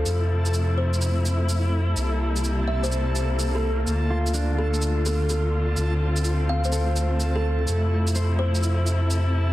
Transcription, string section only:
Already playing: F3
0.05 C3 A3 E4
1.96 C3 G3 A#3
3.86 D3 A3 F4
5.77 A3 C4
7.67 C3 F3 E4

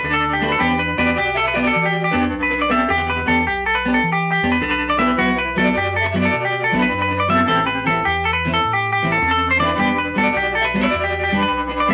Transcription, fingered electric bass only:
0.03 D2
0.60 E2
0.98 E2
1.18 B1
1.76 E3
2.13 E2
2.33 B1
2.89 E2
3.28 E2
3.46 B1
4.03 E3
4.42 E2
4.62 B1
5.20 B1
5.58 B1
5.76 F#2
6.33 B2
6.73 B1
6.92 F#2
7.50 A1
7.87 A1
8.06 E2
8.64 A2
9.02 A1
9.21 E2
9.79 E1
10.17 E1
10.35 B1
10.94 E2
11.31 E1
11.51 B1

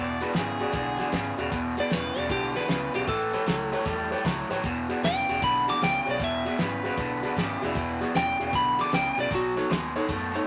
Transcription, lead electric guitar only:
1.80 D5
1.93 B4
2.18 D5
2.31 G4
2.56 B4
2.96 G4
3.08 A4
5.05 G5
5.44 B5
5.70 D6
5.84 G5
6.11 D5
6.24 E5
8.17 G5
8.55 B5
8.81 D6
8.94 G5
9.20 D5
9.35 F#4

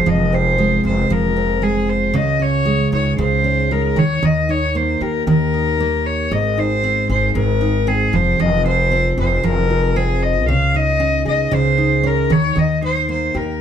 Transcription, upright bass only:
0.07 F1
0.85 F1
1.11 F1
2.15 C#2
2.93 C#2
3.18 C#2
3.97 D#2
4.23 D#2
5.01 D#2
5.27 D#2
6.31 G#1
7.09 G#1
7.35 G#1
8.13 F1
8.40 F1
9.18 F1
9.44 F1
10.48 C#2
11.26 C#2
11.52 C#2
12.30 D#2
12.57 D#2
13.35 D#2

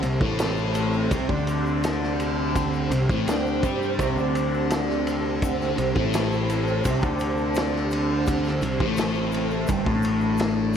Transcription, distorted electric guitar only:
0.03 C3
0.21 A2 A3
1.11 C3 C4
1.29 D3 D4
2.92 C3
3.10 A2 A3
3.28 D3 D4
3.64 G3 G4
3.99 C3 C4
4.17 D3 D4
5.77 C3
5.95 A2 A3
6.86 C3 C4
7.03 D3 D4
8.63 C3
8.80 A2 A3
9.68 G2 G3
9.85 A2 A3

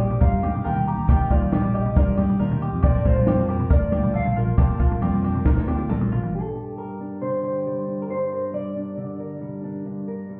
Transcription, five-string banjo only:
0.00 G4
0.21 A#4
0.43 G4
0.64 A#4
0.88 G4
1.10 G4
1.31 F4
1.53 G4
1.75 G4
1.96 A#4
2.17 G4
2.39 A#4
2.62 G4
2.83 G4
3.05 F4
3.28 G4
3.49 G4
3.70 A#4
3.92 G4
4.14 A4
4.36 F4
4.58 G4
4.79 F4
5.02 G4
5.24 G4
5.46 A#4
5.68 G4
5.89 A4
6.12 F4

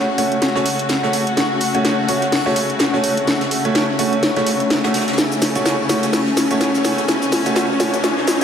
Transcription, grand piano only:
0.18 A3 C#4 F#4 C#5
0.55 A3 C#4 F#4 C#5
1.03 A3 C#4 F#4 C#5
1.75 A3 C#4 F#4 C#5
2.08 A3 C#4 F#4 C#5
2.46 A3 C#4 F#4 C#5
2.94 A3 C#4 F#4 C#5
3.65 A3 C#4 F#4 C#5
3.99 A3 C#4 F#4 C#5
4.36 A3 C#4 F#4 C#5
4.84 A3 C#4 F#4 C#5
5.55 A3 C#4 F#4 C#5
5.89 A3 C#4 F#4 C#5
6.51 A3 C#4 F#4 C#5
6.85 A3 C#4 F#4 C#5
7.46 A3 C#4 F#4 C#5
7.80 A3 C#4 F#4 C#5

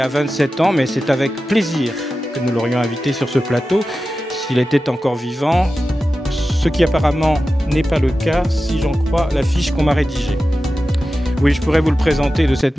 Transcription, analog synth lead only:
0.16 E4
1.62 D4
2.59 E4
3.33 F#4
4.06 A4
5.52 D4
6.50 D4
7.23 C#4
7.96 E4
9.42 C#4
10.40 C#4
11.13 B3
11.86 A3

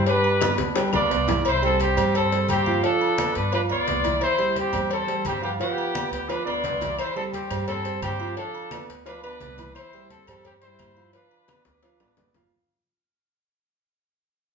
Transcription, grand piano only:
0.07 G3 G4 G5
0.42 B3 B4 D5
0.76 G3 G4 G5
0.93 B3 B4 D5
1.11 B3 B4 D5
1.28 E3 E4 E5
1.62 G3 G4 C5
1.96 G3 G4 C5
2.32 G3 G4 C5
2.66 F3 F4 F5
2.83 F3 F4 F5
3.18 B3 B4 D5
3.52 F3 F4 F5
3.70 B3 B4 D5
3.88 B3 B4 D5
4.05 E3 E4 E5
4.39 G3 G4 C5
4.73 G3 G4 C5
5.07 G3 G4 C5
5.42 F3 F4 F5
5.60 F3 F4 F5
5.94 B3 B4 D5
6.29 F3 F4 F5
6.45 B3 B4 D5
6.63 B3 B4 D5
6.81 E3 E4 E5
7.16 G3 G4 C5
7.51 G3 G4 C5
7.84 G3 G4 C5
8.20 F3 F4 F5
8.37 F3 F4 F5
8.72 B3 B4 D5
9.06 F3 F4 F5
9.24 B3 B4 D5
9.41 B3 B4 D5
9.58 E3 E4 E5
9.94 G3 G4 C5
10.29 G3 G4 C5
10.63 G3 G4 C5
10.97 F3 F4 F5
11.14 F3 F4 F5
11.48 B3 B4 D5
11.83 F3 F4 F5
12.01 B3 B4 D5
12.18 B3 B4 D5
12.35 F3 F4 F5

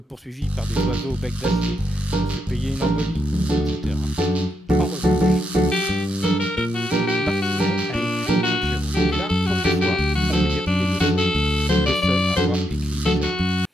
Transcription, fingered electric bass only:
0.42 G1
1.10 G1
1.44 A#1
1.79 G1
2.47 G1
2.81 A1
3.15 D2
3.84 D2
4.18 F#2
4.69 D2
5.03 D2
5.21 D2
5.55 D2
5.89 G2
6.58 A#2
6.92 A#2
7.27 G2
7.95 A#2
8.29 A#2
8.63 D2
9.31 F#2
9.65 F#2
9.99 D2
10.67 F#2
11.00 F#2
11.35 D2
12.03 F#2
12.37 F#2
12.71 D2
13.39 F#2

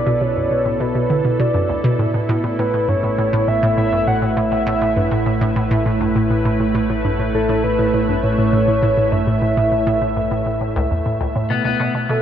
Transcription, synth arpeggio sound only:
0.06 B2
0.21 B2
0.36 F#2
0.51 B2
0.65 A2
0.80 B2
0.95 B2
1.10 D3
1.25 B2
1.40 B2
1.55 F#2
1.70 D2
1.84 B2
1.99 A2
2.14 A2
2.29 A2
2.44 A2
2.59 A2
2.74 A2
2.88 G2
3.03 A2
3.18 A2
3.33 A2
3.48 A2
3.63 A2
3.77 A2
3.92 G2
4.07 A2
4.22 A2
4.37 A2
4.52 A2
4.67 A2
4.82 A2
4.96 G2
5.11 A2
5.26 A2
5.41 A2
5.56 A2
5.71 A2
5.86 A2
6.01 G2
6.16 A2
6.30 A2
6.45 A2
6.60 A2
6.75 A2
6.90 A2
7.05 G2
7.19 A2
7.34 A2
7.49 A2
7.64 A2
7.79 A2
7.94 A2
8.09 G2
8.24 A2
8.38 A2
8.53 A2
8.68 A2
8.83 A2
8.97 A2
9.12 G2
9.27 A2
9.42 A2
9.57 A2
9.72 A2
9.87 A2
10.02 A2
10.17 G2
10.31 A2
10.46 A2
10.61 A2
10.76 C#2
10.91 E2
11.06 A2
11.21 C#2
11.36 A2
11.50 B2
11.65 B2
11.80 B2
11.95 B2
12.09 B2

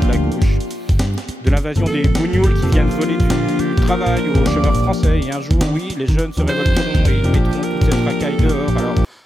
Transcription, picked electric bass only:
0.13 D2
0.42 G1
0.89 G1
1.00 G2
1.29 muted picked electric bass stroke
1.47 G2
1.58 muted picked electric bass stroke
1.76 G1
2.05 A#1
2.34 G1
2.44 G1
2.63 F1
2.73 A#1
3.20 A#1
3.30 A#2
3.59 muted picked electric bass stroke
3.78 A#2
3.88 muted picked electric bass stroke
4.07 A#1
4.35 A#1
4.46 D2
4.75 A#1
5.04 D#2
5.51 D#2
5.61 D#3
5.90 muted picked electric bass stroke
6.09 D#3
6.19 muted picked electric bass stroke
6.37 D#2
6.66 F2
6.95 D#2
7.06 G1
7.24 F1
7.34 A#1
7.82 A#1
7.92 A#2
8.21 muted picked electric bass stroke
8.39 A#2
8.50 muted picked electric bass stroke
8.68 A#1
8.97 A#1

